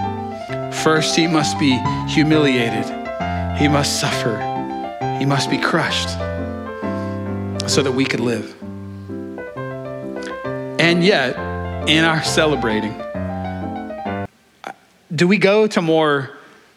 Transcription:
0.03 A3 B3 G4 A5
0.17 G5
0.32 E5
0.41 F5
0.49 C3 E5
0.63 F5
0.78 G5
0.84 F5
0.95 G3 C4 G4 E5
1.10 G5
1.22 D5 F5
1.40 G2 G5
1.56 B5
1.71 F5 A5
1.85 C#2 C#3 B5
2.00 A5
2.15 G5
2.23 F5
2.32 C3 C5 E5
2.60 F5
2.68 G5
2.76 A#3 C4 G4 E5
2.90 F5
3.05 C5 E5
3.20 F2 F5
3.36 E5
3.50 F5
3.59 E5 G5
3.68 A3 C4 D4
3.96 E5
4.03 F5
4.11 C3 C5 E5
4.41 E5 G5
4.56 G3 C4 E4 A5
4.70 G5
4.84 D5 F5
5.01 C3 G5
5.15 F5
5.29 G5
5.37 F5 A5
5.46 A#3 C4 E4
5.59 E5
5.74 A#4
5.81 D5
5.88 F2 C5
6.05 E5
6.20 B4 D5
6.37 A3 C4 F4
6.66 A4 C5
6.82 G2 G3 C4 E4 C5 E5
7.26 G2 G3 B3 F4
7.55 D5
7.62 B4
7.71 C3 G4 C5
8.16 G3 C4 E4
8.62 G2
9.08 G3 C4 E4
9.38 B4
9.47 D5
9.56 C3 C5
9.71 E5
9.85 D5
10.02 G3 C4 E4
10.16 B4
10.30 C5
10.44 C3 D5
10.84 E5
10.89 A#3 C4 G4
11.04 F5
11.20 E5
11.30 D5
11.37 F2 F4 A4 C5
11.65 F5
11.72 E5
11.81 A3 C4 F4 A4 D5
12.11 E5
12.17 G5
12.25 C2 A4 C5 F5
12.55 G5
12.63 B5
12.70 A3 C4 F4 A5
12.86 F5
13.00 D5
13.14 F#2 D#5
13.29 G5
13.45 F#5
13.61 A3 C4 D#4 G5
13.76 F#5
13.90 D#5
13.98 G5
14.05 G2 B4 D5 F5

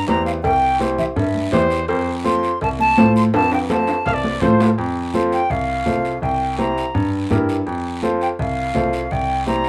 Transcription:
0.07 E2 E4 G4 C5 A#5, cowbell, high conga, short guiro
0.26 F5, short guiro
0.43 C2 G5, cowbell, long guiro
0.79 E4 G4 C5, cowbell, high conga, short guiro
0.98 E5, low conga, short guiro
1.16 G2 E5, cowbell, long guiro
1.35 high conga
1.52 E2 E4 G4 C5, cowbell, high conga, low conga, low timbale, short guiro
1.71 short guiro
1.88 F2 C5, cowbell, long guiro
2.24 F4 A4 C5 C6, cowbell, high conga, short guiro
2.43 short guiro
2.61 C2 A5, cowbell, long guiro
2.80 A5, high conga
2.97 A2 F4 A4 C5, cowbell, high conga, low timbale, short guiro
3.16 C6, short guiro
3.34 F2 A5, cowbell, high timbale, long guiro
3.52 G5, high timbale
3.69 F4 A4 C5 A5, cowbell, high conga, low timbale, short guiro
3.87 high timbale, short guiro
4.06 C2 F5, cowbell, low timbale, long guiro
4.14 D5
4.24 high conga, low timbale
4.41 A2 F4 A4 C5, cowbell, high conga, low conga, short guiro
4.51 C5
4.60 low timbale, short guiro
4.78 F2, long guiro
5.14 F4 A4 C5, high conga, short guiro
5.32 G5, short guiro
5.50 C2 F5, long guiro
5.85 C2 F4 A4 C5, high conga, short guiro
6.05 short guiro
6.22 C2 G5, long guiro
6.58 E4 G4 C5 A#5, high conga, short guiro
6.78 short guiro
6.95 G2, long guiro
7.30 G2 E4 G4 A#4, high conga, short guiro
7.49 short guiro
7.67 F2, long guiro
8.02 F4 A4 C5, high conga, short guiro
8.21 G5, short guiro
8.39 C2 F5, long guiro
8.74 C2 F4 A4 C5, high conga, short guiro
8.93 short guiro
9.11 C2 G5, long guiro
9.46 E4 G4 C5 A#5, high conga, short guiro
9.64 short guiro

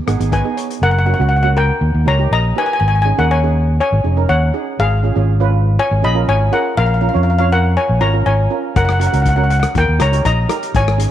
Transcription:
0.07 G#1 B3 D#4 G#4 F#5, cross-stick, closed hi-hat
0.20 G#1 B3 D#4 G#4, closed hi-hat
0.32 B4 D#5 G#5, kick, closed hi-hat
0.44 B3 D#4 G#4
0.57 C#5, closed hi-hat
0.71 closed hi-hat
0.82 F#1 A#4 F#5
0.91 F#5
0.99 F#5
1.06 A#3 C#4 F#4 F#5
1.14 F#5
1.19 C#2 A#3 C#4 F#4 F#5
1.29 F#5
1.36 F#5
1.43 A#3 C#4 F#4 F#5
1.57 A#4 G5
1.81 D#2
1.94 D#2
2.05 C#2 A#3 D#4 G4 C#5 A#5
2.18 A#3 D#4 G4
2.31 A#1 D#5 A#5
2.55 A#3 D#4 G4 B4 G#5
2.66 G#5
2.73 G#5
2.80 G#1 G#5
2.88 G#5
2.95 G#5
3.02 C#4 D#4 G#4 G#5
3.18 D#2 C#4 D#4 G#4 A#4 F#5
3.31 C#5 G#5
3.43 C#4 D#4 G#4
3.80 C#5 G#5
3.92 G#1
4.04 F1 C#4 D#4 G#4
4.17 C#4 D#4 A#4
4.29 D#2 C#5 F#5
4.54 C#4 D#4 G#4
4.79 G#1 G#4 F5
5.03 C#4 F4 G#4
5.16 G#1 C#4 F4 G#4
5.40 C#4 F4 B4
5.79 C#5 G#5
5.91 G#1
6.02 A#1 C#4 F4 G#4 D#5 B5
6.15 C#4 F4 A#4
6.28 G#1 C#5 G#5
6.52 C#4 F4 G#4 A#4 F#5
6.77 A#1 A#4 F5
6.86 F5
6.94 F5
7.01 C#4 F4 A#4 F5
7.09 F5
7.13 F2 C#4 F4 C#5 F5
7.23 F5
7.30 F5
7.39 C#4 F4 C#5 F5
7.52 A#4 F#5
7.77 C#5 G#5
7.89 A#1
8.01 G#1 C#4 F4 A#4 C#5 A#5
8.13 C#4 F4 A#4
8.26 G#1 C#5 G#5
8.50 C#4 F4 A#4
8.76 F#1 A#4 F#5, kick, closed hi-hat
8.85 F#5, cross-stick
8.92 F#5
9.00 C#4 F#4 A#4 F#5, closed hi-hat
9.07 F#5
9.12 C#2 C#4 F#4 A#4 F#5, closed hi-hat
9.22 F#5, kick, closed hi-hat
9.29 F#5
9.36 C#4 F#4 A#4 F#5
9.44 F#5
9.50 F#5, closed hi-hat
9.60 F#5, cross-stick, closed hi-hat
9.75 D#2 A#4 G5, kick, closed hi-hat
9.88 D#2
9.99 C#2 D#4 G4 A#4 C#5 A#5, cross-stick, closed hi-hat
10.12 D#4 G4 C#5, closed hi-hat
10.25 A#1 D#5 A#5, kick, closed hi-hat
10.49 D#4 G4 A#4, cross-stick, closed hi-hat
10.63 closed hi-hat
10.74 G#1 C#5 G#5, kick, closed hi-hat
10.88 cross-stick
10.98 C#4 D#4 G#4, closed hi-hat

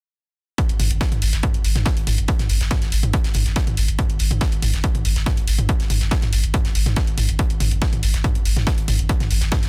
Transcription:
0.58 kick, closed hi-hat
0.69 G#1, closed hi-hat
0.79 G#1, closed hi-hat, mid tom, open hi-hat
0.90 G#1, closed hi-hat
1.01 kick, snare, closed hi-hat
1.12 G#1, closed hi-hat, mid tom
1.22 G#1, closed hi-hat, open hi-hat
1.33 G#1, snare, closed hi-hat
1.43 kick, closed hi-hat, mid tom
1.54 G#1, closed hi-hat
1.65 G#1, closed hi-hat, open hi-hat
1.76 G#1, snare, closed hi-hat, mid tom
1.86 kick, snare, closed hi-hat
1.97 G#1, closed hi-hat
2.07 G#1, closed hi-hat, mid tom, open hi-hat
2.18 G#1, closed hi-hat
2.28 kick, closed hi-hat
2.39 G#1, snare, closed hi-hat, mid tom
2.49 G#1, closed hi-hat, open hi-hat
2.61 G#1, snare, closed hi-hat
2.71 kick, snare, closed hi-hat, mid tom
2.82 G#1, snare, closed hi-hat
2.92 G#1, closed hi-hat, open hi-hat
3.03 G#1, closed hi-hat, mid tom
3.13 kick, closed hi-hat
3.24 G#1, snare, closed hi-hat
3.34 G#1, closed hi-hat, mid tom, open hi-hat
3.46 G#1, snare, closed hi-hat
3.56 kick, snare, closed hi-hat
3.67 G#1, closed hi-hat, mid tom
3.77 G#1, closed hi-hat, open hi-hat
3.88 G#1, closed hi-hat
3.99 kick, closed hi-hat, mid tom
4.09 G#1, closed hi-hat
4.19 G#1, closed hi-hat, open hi-hat
4.31 G#1, closed hi-hat, mid tom
4.41 kick, snare, closed hi-hat
4.52 G#1, closed hi-hat
4.62 G#1, closed hi-hat, mid tom, open hi-hat
4.73 G#1, snare, closed hi-hat
4.84 kick, closed hi-hat
4.95 G#1, closed hi-hat, mid tom
5.05 G#1, closed hi-hat, open hi-hat
5.16 G#1, snare, closed hi-hat
5.26 kick, snare, closed hi-hat, mid tom
5.37 G#1, closed hi-hat
5.47 G#1, closed hi-hat, open hi-hat
5.58 G#1, closed hi-hat, mid tom
5.69 kick, closed hi-hat
5.80 G#1, snare, closed hi-hat
5.90 G#1, closed hi-hat, mid tom, open hi-hat
6.01 G#1, snare, closed hi-hat
6.11 kick, snare, closed hi-hat
6.22 G#1, snare, closed hi-hat, mid tom
6.33 G#1, closed hi-hat, open hi-hat
6.44 G#1, closed hi-hat
6.54 kick, closed hi-hat, mid tom
6.65 G#1, snare, closed hi-hat
6.75 G#1, closed hi-hat, open hi-hat
6.86 G#1, snare, closed hi-hat, mid tom
6.96 kick, snare, closed hi-hat
7.07 G#1, closed hi-hat
7.18 G#1, closed hi-hat, mid tom, open hi-hat
7.29 G#1, closed hi-hat
7.39 kick, closed hi-hat
7.50 G#1, closed hi-hat
7.60 G#1, closed hi-hat, mid tom, open hi-hat
7.71 G#1, closed hi-hat
7.82 kick, snare, closed hi-hat
7.93 G#1, closed hi-hat, mid tom
8.03 G#1, closed hi-hat, open hi-hat
8.14 G#1, snare, closed hi-hat
8.24 kick, closed hi-hat, mid tom
8.35 G#1, closed hi-hat
8.45 G#1, closed hi-hat, open hi-hat
8.57 G#1, snare, closed hi-hat, mid tom
8.67 kick, snare, closed hi-hat
8.78 G#1, closed hi-hat
8.88 G#1, closed hi-hat, mid tom, open hi-hat
8.99 G#1, closed hi-hat
9.09 kick, closed hi-hat
9.20 G#1, snare, closed hi-hat, mid tom
9.31 G#1, closed hi-hat, open hi-hat
9.41 G#1, snare, closed hi-hat
9.52 kick, snare, closed hi-hat, mid tom
9.63 G#1, snare, closed hi-hat

